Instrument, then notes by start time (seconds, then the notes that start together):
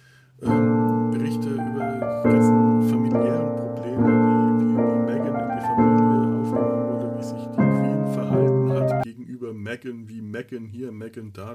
grand piano
0.45 A#2 A#3 D4 A4
0.50 C5
1.58 G5
1.80 F5
2.02 D5
2.24 A#2 A#3 D4 A4 C5
3.12 C4 F4 A#4 D5
3.96 A#2 A#3
4.01 D4 A4
4.07 C5
4.75 C4 F4 A#4 D5
5.20 D5
5.34 F5
5.50 G5
5.63 A5
5.77 A#2 A#3 D4 A4 C5
6.52 C4 F4 A#4 D5
7.58 C#3 G#3 D#4 F4 C5
8.30 C3 F4 G4 C#5
8.70 C#5
8.81 D#5
8.91 F5